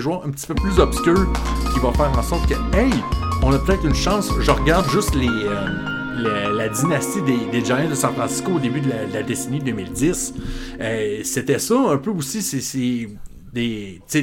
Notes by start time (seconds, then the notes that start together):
0.54 A#1 C#3 A#3 C4 C#4 F4 A#5 C6, kick, closed hi-hat
0.59 F4 A#4
0.77 A#1 C#6, kick
0.96 D#6, closed hi-hat
1.16 A#1 C#6, closed hi-hat
1.36 clap, closed hi-hat
1.46 C6, clap
1.55 closed hi-hat
1.61 closed hi-hat
1.66 D#6, closed hi-hat
1.70 closed hi-hat
1.75 C#6, closed hi-hat
1.94 A#1 A#5, kick, closed hi-hat
2.14 A#1 C#6, kick, closed hi-hat
2.34 C6, open hi-hat
2.44 A#1, kick
2.53 D#6, closed hi-hat
2.73 A#1 C#6, kick
2.93 clap, closed hi-hat
3.03 C6
3.12 F2 C#6, kick, closed hi-hat
3.22 D#6
3.31 C#6, closed hi-hat
3.42 A#1, kick
3.51 closed hi-hat
3.68 G#1 C3 D#3 G#3 C4 D#4 C6, kick, closed hi-hat
3.72 G#4 C5
3.90 F#1 C#6, kick
4.10 D#6, closed hi-hat
4.30 G#1 C#6, closed hi-hat
4.49 clap, closed hi-hat
4.60 C6
4.69 closed hi-hat
4.74 closed hi-hat
4.79 D#6, closed hi-hat
4.84 closed hi-hat
4.88 C#6, closed hi-hat
5.08 D#2 C6, kick, closed hi-hat
5.27 F6
5.47 D#6
5.67 F#6
5.86 F6
6.25 D#6
6.45 D#6
6.79 C4 C#4
6.85 C#3 A#3 F4 C#6
6.91 A#4